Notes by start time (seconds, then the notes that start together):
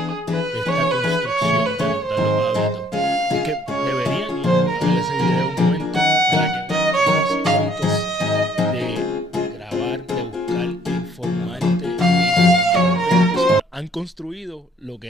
Already playing: E3 B3 D4 G#4
0.27 E3 B3 D4 G#4 B4
0.65 E3 B3 D4 G#4 C#5
0.91 B4
1.03 E3 B3 D4 G#4
1.28 C#5
1.41 A2 C#3 E3 A3 C#4 G#4
1.65 B4
1.79 A2 C#3 E3 A3 C#4 G#4 C#5
2.04 C5
2.17 G#2 D#3 F#3 C4 D#4 G#4
2.54 G#2 D#3 F#3 C4 D#4 G#4
2.92 C#3 G#3 C#4 F4 G#4 F5
3.30 C#3 G#3 C#4 F4 G#4
3.68 C#3 G#3 C#4 F4 G#4 C#5
4.05 C#3 G#3 C#4 F4 G#4
4.29 C#4 F4 G#4
4.43 A#2 D3 F3 A#3 D4 G#4 C5
4.68 A#4
4.81 A#2 D3 F3 A#3 D4 G#4
5.19 A#2 D3 F3 A#3 D4 G#4
5.57 A#2 D3 F3 A#3 D4 G#4
5.80 F3 A#3 D4 G#4
5.94 D#3 F#3 C#4 D#4 A#4 F#5
6.32 D#3 F#3 C#4 D#4 A#4
6.69 D#3 F#3 C#4 D#4 A#4 D#5
6.93 C#5
7.06 D#3 F#3 C#4 D#4 A#4
7.30 C#4 D#4 A#4
7.44 G#2 D#3 F#3 C4 D#4 G#4 F5
7.69 D#5
7.82 G#2 D#3 F#3 C4 D#4 G#4
8.20 G#2 D#3 F#3 C4 D#4 G#4
8.58 G#2 D#3 F#3 C4 D#4 G#4
8.80 F#3 C4 D#4 G#4
8.96 C#3 G#3 C4 F4 G#4
9.33 C#3 G#3 C4 F4 G#4
9.71 C#3 G#3 C4 F4 G#4
10.08 C#3 G#3 C4 F4 G#4
10.33 C4 F4 G#4
10.48 C#3 F3 A#3 F4 G#4
10.85 C#3 F3 A#3 F4 G#4
11.23 C#3 F3 A#3 F4 G#4
11.61 C#3 F3 A#3 F4 G#4
11.84 A#3 F4 G#4
11.98 F#2 C#3 F3 A#3 C#4 F#4 F5
12.36 F#2 C#3 F3 A#3 C#4 F#4
12.74 F#2 C#3 F3 A#3 C#4 F#4 C#5
12.98 A#4
13.11 F#2 C#3 F3 A#3 C#4 F#4
13.34 F3 A#3 C#4 F#4 C5
13.49 G#2 D#3 G#3 C4 D#4 G#4